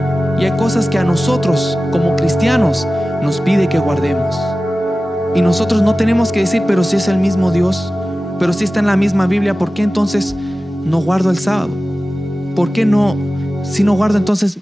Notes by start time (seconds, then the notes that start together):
Already playing: F#2 C#3 A4 E5 F#5
10.29 F#2 C#3 F#4 F#5, taiko
11.68 C#5
11.79 A5
12.41 F#5